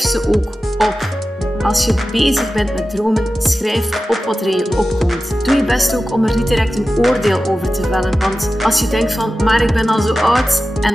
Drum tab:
CC |------------------------------------------------------------------------------------------------|------------------------------------------------------------------------------------------------|------------------------------------------------------------------------------------------------|x-----------------------------------------------------------------------------------------------|
HH |x-----x-----x-----x-----x-----x-----o-----x-----x-----x-----x-----x-----x-----------x-----------|x-----x-----x-----x-----x-----x-----x-----x-----x-----x-----x-----x-----x-----------x-----------|x-----x-----x-----x-----x--x--x--x--o-----x-----x-----x-----x-----x-----x-----------x---x---x---|x-----x-----x-----x-----x-----x-----x-----x-----x-----x-----x-----x-----x-----------x-----------|
CP |------------------------------------------------x-----------x-----------------------------------|------------------------x-----------------------x-----------------------------------------------|------------------------------------------------x-----------x-----------------------------------|------------------------x-----------------------x-----------------------------------------------|
BD |------------------o-----------------------------------------------------------------------------|------------------o-----------------------------------------------------------------------------|------------------o-----------------------------------------------------------------------------|------------------o-----------------------------------------------------------------------------|

CC |------------------------------------------------------------------------------------------------|------------------------------------------------------------------------------------------------|------------------------------------------------------------------------------------------------|
HH |x-----x-----x-----x-----x-----x-----o-----x-----x-----x-----x-----x-----x-----------x-----------|x-----x-----x-----x-----x-----x-----x-----x-----x-----x-----x-----x-----x-----------x-----------|x-----x-----x-----x-----x--x--x--x--o-----x-----x-----x-----x-----x-----x-----------x---x-------|
CP |------------------------------------------------x-----------x-----------------------------------|------------------------x-----------------------x-----------------------------------------------|------------------------------------------------x-----------x-----------------------------------|
BD |------------------o-----------------------------------------------------------------------------|------------------o-----------------------------------------------------------------------------|------------------o-----------------------------------------------------------------------------|